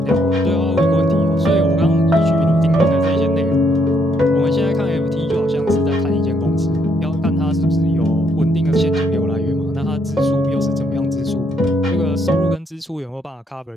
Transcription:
0.00 0.13 C#3 medium
0.00 0.13 G#3 soft
0.00 0.10 C#5 medium
0.09 1.43 F#2 medium
0.09 0.78 B4 medium
0.45 1.00 G#3 soft
0.77 1.33 E3 medium
0.77 1.46 C#5 medium
1.11 1.66 G#3 soft
1.45 2.77 F#2 soft
1.45 2.13 D5 medium
1.82 2.35 E3 medium
2.12 2.68 G#3 medium
2.12 2.74 E5 medium
2.48 2.82 E3 soft
2.74 2.81 D5 medium
2.80 4.18 F#2 medium
2.80 4.21 C#5 medium
3.16 3.72 A3 medium
3.52 4.07 C#3 medium
3.87 4.43 A3 medium
4.19 4.79 C#3 medium
4.19 5.31 B4 medium
4.57 5.16 A3 medium
4.95 5.55 C#3 soft
5.30 5.70 A3 soft
5.30 5.69 A4 medium
5.67 7.20 F#2 medium
5.67 8.00 G#4 medium
6.08 6.70 G#3 soft
6.45 7.08 E3 soft
6.84 7.47 G#3 soft
7.24 8.71 F#2 soft
7.63 8.23 E3 soft
8.01 8.61 G#3 soft
8.40 8.76 E3 soft
8.73 10.16 F#2 soft
8.73 10.19 A4 medium
9.12 9.70 G#3 soft
9.47 10.05 C#3 soft
9.82 10.41 G#3 soft
10.17 10.77 C#3 soft
10.17 11.60 C#5 medium
10.56 11.13 G#3 soft
10.92 11.48 C#3 soft
11.27 11.62 G#3 soft
11.58 12.57 F#2 soft
11.58 12.29 B4 medium
11.94 12.50 G#3 soft
12.28 12.57 E3 soft
12.28 12.57 C#5 medium

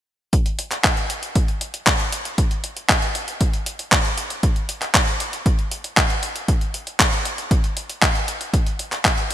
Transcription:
0.33 kick loud
0.33 closed hi-hat medium
0.46 closed hi-hat soft
0.59 closed hi-hat medium
0.71 clap soft
0.71 closed hi-hat soft
0.84 kick loud
0.84 clap loud
0.84 closed hi-hat medium
0.97 closed hi-hat soft
1.10 closed hi-hat medium
1.23 closed hi-hat soft
1.35 kick loud
1.35 closed hi-hat medium
1.48 closed hi-hat soft
1.61 closed hi-hat medium
1.74 closed hi-hat soft
1.87 kick loud
1.87 clap loud
1.87 closed hi-hat medium
2.00 closed hi-hat soft
2.12 closed hi-hat medium
2.25 closed hi-hat medium
2.38 kick loud
2.38 closed hi-hat medium
2.51 closed hi-hat soft
2.64 closed hi-hat medium
2.77 closed hi-hat soft
2.89 kick loud
2.89 clap loud
2.89 closed hi-hat medium
3.02 closed hi-hat soft
3.15 closed hi-hat medium
3.28 closed hi-hat soft
3.41 kick loud
3.41 closed hi-hat medium
3.53 closed hi-hat soft
3.66 closed hi-hat medium
3.79 closed hi-hat soft
3.92 kick loud
3.92 clap loud
3.92 closed hi-hat medium
4.05 closed hi-hat soft
4.18 closed hi-hat medium
4.30 closed hi-hat soft
4.43 kick loud
4.43 closed hi-hat medium
4.56 closed hi-hat soft
4.69 closed hi-hat medium
4.82 clap soft
4.82 closed hi-hat soft
4.95 kick loud
4.95 clap loud
4.95 closed hi-hat medium
5.07 closed hi-hat soft
5.20 closed hi-hat medium
5.33 closed hi-hat soft
5.46 kick loud
5.46 closed hi-hat medium
5.59 closed hi-hat soft
5.71 closed hi-hat medium
5.84 closed hi-hat soft
5.97 kick loud
5.97 clap loud
5.97 closed hi-hat medium
6.10 closed hi-hat soft
6.23 closed hi-hat medium
6.36 closed hi-hat soft
6.48 kick loud
6.48 closed hi-hat medium
6.61 closed hi-hat soft
6.74 closed hi-hat medium
6.87 closed hi-hat soft
7.00 kick loud
7.00 clap loud
7.00 closed hi-hat medium
7.13 closed hi-hat soft
7.25 closed hi-hat medium
7.38 closed hi-hat soft
7.51 kick loud
7.51 closed hi-hat medium
7.64 closed hi-hat soft
7.77 closed hi-hat medium
7.90 closed hi-hat soft
8.02 kick loud
8.02 clap loud
8.02 closed hi-hat medium
8.15 closed hi-hat soft
8.28 closed hi-hat medium
8.41 closed hi-hat soft
8.54 kick loud
8.54 closed hi-hat medium
8.66 closed hi-hat soft
8.79 closed hi-hat medium
8.92 clap soft
8.92 closed hi-hat soft
9.05 kick loud
9.05 clap loud
9.05 closed hi-hat medium
9.18 closed hi-hat soft
9.31 closed hi-hat medium

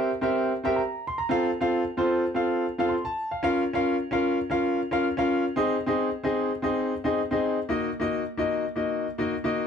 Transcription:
0.00 0.10 A#4 medium
0.00 0.10 E5 medium
0.21 0.51 C4 medium
0.21 0.51 G4 medium
0.21 0.51 A#4 medium
0.21 0.51 E5 medium
0.64 0.79 C4 medium
0.64 0.80 G4 medium
0.64 0.80 A#4 medium
0.64 0.80 E5 medium
0.76 1.05 A#5 medium
1.07 1.18 C6 medium
1.18 1.43 A#5 medium
1.29 1.48 C4 medium
1.29 1.49 F4 medium
1.29 1.49 A4 medium
1.29 1.49 F5 medium
1.60 1.81 C4 medium
1.60 1.81 F4 medium
1.60 1.82 A4 medium
1.60 1.82 F5 medium
1.97 2.23 C4 medium
1.97 2.23 F4 medium
1.97 2.23 A4 medium
1.97 2.23 C5 medium
2.34 2.64 C4 medium
2.34 2.64 F4 medium
2.34 2.64 A4 medium
2.34 2.65 F5 medium
2.78 2.93 C4 medium
2.78 2.93 F4 medium
2.78 2.94 A4 medium
2.78 2.90 F5 medium
2.89 3.04 C6 medium
3.05 3.30 A5 medium
3.31 3.42 F5 medium
3.43 3.62 C#4 medium
3.43 3.62 F4 medium
3.43 3.62 A#4 medium
3.43 3.62 F5 medium
3.73 3.94 C#4 medium
3.73 3.95 F4 medium
3.73 3.95 A#4 medium
3.73 3.95 F5 medium
4.11 4.36 C#4 medium
4.11 4.37 F4 medium
4.11 4.37 A#4 medium
4.11 4.37 F5 medium
4.50 4.78 C#4 medium
4.50 4.79 F4 medium
4.50 4.79 A#4 medium
4.50 4.79 F5 medium
4.91 5.06 C#4 medium
4.91 5.06 F4 medium
4.91 5.07 A#4 medium
4.91 5.07 F5 medium
5.17 5.43 C#4 medium
5.17 5.43 F4 medium
5.17 5.43 A#4 medium
5.17 5.43 F5 medium
5.56 5.75 C4 medium
5.56 5.75 D#4 medium
5.56 5.76 G#4 medium
5.56 5.76 D#5 loud
5.86 6.08 C4 medium
5.86 6.08 D#4 medium
5.86 6.08 G#4 medium
5.86 6.08 D#5 medium
6.23 6.49 C4 medium
6.23 6.49 D#4 medium
6.23 6.50 G#4 medium
6.23 6.50 D#5 medium
6.62 6.91 C4 medium
6.62 6.92 D#4 medium
6.62 6.92 G#4 medium
6.62 6.92 D#5 medium
7.04 7.20 C4 medium
7.04 7.20 D#4 medium
7.04 7.20 G#4 medium
7.04 7.20 D#5 medium
7.31 7.56 C4 medium
7.31 7.57 D#4 medium
7.31 7.57 G#4 medium
7.31 7.57 D#5 medium
7.69 7.88 A#3 medium
7.69 7.89 D#4 medium
7.69 7.89 F#4 medium
7.69 7.89 D#5 medium
8.00 8.21 A#3 medium
8.00 8.21 D#4 medium
8.00 8.22 F#4 medium
8.00 8.22 D#5 loud
8.37 8.63 A#3 medium
8.37 8.63 D#4 medium
8.37 8.64 F#4 medium
8.37 8.64 D#5 medium
8.76 9.05 A#3 medium
8.76 9.05 D#4 medium
8.76 9.05 F#4 medium
8.76 9.05 D#5 medium
9.18 9.34 A#3 medium
9.18 9.33 D#4 medium
9.18 9.34 F#4 medium
9.18 9.34 D#5 medium
9.44 9.66 A#3 medium
9.44 9.66 D#4 medium
9.44 9.66 F#4 medium
9.44 9.66 D#5 medium

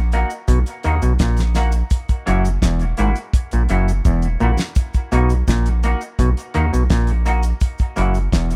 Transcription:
0.00 0.25 A#1 medium
0.12 0.29 A#3 medium
0.12 0.29 D#4 loud
0.12 0.29 F#4 loud
0.12 closed hi-hat medium
0.12 cabasa medium
0.30 cabasa medium
0.48 0.64 B1 loud
0.48 0.59 B2 medium
0.48 kick loud
0.48 closed hi-hat medium
0.48 cabasa medium
0.66 closed hi-hat soft
0.66 cabasa soft
0.83 1.01 D#2 medium
0.83 0.95 D#3 medium
0.83 1.00 A#3 medium
0.83 1.00 D#4 medium
0.83 1.01 F#4 medium
0.83 closed hi-hat medium
0.83 cabasa soft
1.02 1.18 B1 medium
1.02 1.13 B2 medium
1.02 closed hi-hat soft
1.02 cabasa medium
1.19 1.83 A#1 loud
1.19 1.42 A#2 medium
1.19 kick loud
1.19 snare loud
1.19 closed hi-hat medium
1.19 cabasa medium
1.37 snare medium
1.37 closed hi-hat medium
1.37 cabasa medium
1.55 1.71 A#3 medium
1.55 1.72 D#4 medium
1.55 1.72 F#4 medium
1.55 snare medium
1.55 closed hi-hat medium
1.55 cabasa medium
1.72 muted clean electric guitar stroke soft
1.72 closed hi-hat soft
1.72 cabasa medium
1.90 kick loud
1.90 closed hi-hat medium
1.90 cabasa medium
2.09 kick loud
2.09 closed hi-hat medium
2.09 cabasa medium
2.26 2.59 F#1 loud
2.26 2.49 F#2 medium
2.26 2.42 A#3 medium
2.26 2.43 E4 medium
2.26 2.43 F#4 loud
2.26 closed hi-hat medium
2.26 cabasa medium
2.45 closed hi-hat soft
2.45 cabasa medium
2.62 2.94 E1 medium
2.62 2.84 E2 medium
2.62 kick medium
2.62 snare loud
2.62 closed hi-hat loud
2.62 cabasa medium
2.79 closed hi-hat soft
2.79 cabasa medium
2.97 3.14 G#1 medium
2.97 3.10 G#2 medium
2.97 3.14 A#3 medium
2.97 3.14 E4 medium
2.97 3.14 F#4 medium
2.97 closed hi-hat medium
2.97 cabasa medium
3.16 closed hi-hat soft
3.16 cabasa medium
3.34 kick loud
3.34 closed hi-hat loud
3.34 cabasa medium
3.51 3.68 A#1 medium
3.51 3.63 A#2 medium
3.51 closed hi-hat medium
3.51 cabasa medium
3.69 4.01 F#1 loud
3.69 3.92 F#2 medium
3.69 3.85 A#3 medium
3.69 3.86 E4 medium
3.69 3.86 F#4 medium
3.69 closed hi-hat medium
3.69 cabasa soft
3.88 cabasa medium
4.05 4.37 E1 loud
4.05 4.27 E2 medium
4.05 kick loud
4.05 cabasa medium
4.22 cabasa medium
4.40 4.57 A#1 loud
4.40 4.51 A#2 medium
4.40 4.57 A#3 medium
4.40 4.57 E4 medium
4.40 4.57 F#4 medium
4.40 cabasa medium
4.57 snare loud
4.57 cabasa medium
4.75 kick loud
4.75 closed hi-hat medium
4.75 cabasa medium
4.94 kick medium
4.94 closed hi-hat medium
4.94 cabasa medium
5.12 5.43 B1 loud
5.12 5.33 B2 medium
5.12 5.28 A#3 medium
5.12 5.28 D#4 medium
5.12 5.29 F#4 medium
5.12 closed hi-hat medium
5.12 cabasa medium
5.30 closed hi-hat soft
5.30 cabasa medium
5.48 5.95 A#1 medium
5.48 5.69 A#2 medium
5.48 kick loud
5.48 snare loud
5.48 closed hi-hat loud
5.48 cabasa medium
5.66 closed hi-hat soft
5.66 cabasa medium
5.83 5.99 A#3 medium
5.83 6.00 D#4 loud
5.83 6.00 F#4 loud
5.83 closed hi-hat medium
5.83 cabasa medium
6.01 cabasa medium
6.19 6.35 B1 loud
6.19 6.30 B2 medium
6.19 kick loud
6.19 closed hi-hat medium
6.19 cabasa medium
6.37 closed hi-hat medium
6.37 cabasa medium
6.54 6.71 D#2 medium
6.54 6.65 D#3 medium
6.54 6.70 A#3 medium
6.54 6.70 D#4 loud
6.54 6.71 F#4 loud
6.54 closed hi-hat medium
6.54 cabasa soft
6.73 6.88 B1 medium
6.73 6.83 B2 medium
6.73 cabasa medium
6.90 7.53 A#1 medium
6.90 7.11 A#2 medium
6.90 kick loud
6.90 snare loud
6.90 closed hi-hat medium
6.90 cabasa loud
7.07 closed hi-hat medium
7.07 cabasa medium
7.26 7.41 A#3 medium
7.26 7.42 D#4 medium
7.26 7.42 F#4 medium
7.26 closed hi-hat medium
7.26 cabasa medium
7.43 closed hi-hat soft
7.43 cabasa medium
7.61 kick loud
7.61 closed hi-hat loud
7.61 cabasa medium
7.78 kick loud
7.78 closed hi-hat soft
7.78 cabasa medium
7.96 8.29 F#1 medium
7.96 8.18 F#2 medium
7.96 8.12 A#3 loud
7.96 8.13 E4 loud
7.96 8.13 F#4 medium
7.96 closed hi-hat medium
7.96 cabasa medium
8.14 closed hi-hat soft
8.14 cabasa medium
8.32 8.55 E1 loud
8.32 8.54 E2 medium
8.32 kick loud
8.32 snare loud
8.32 closed hi-hat medium
8.32 cabasa medium
8.50 closed hi-hat soft
8.50 cabasa medium

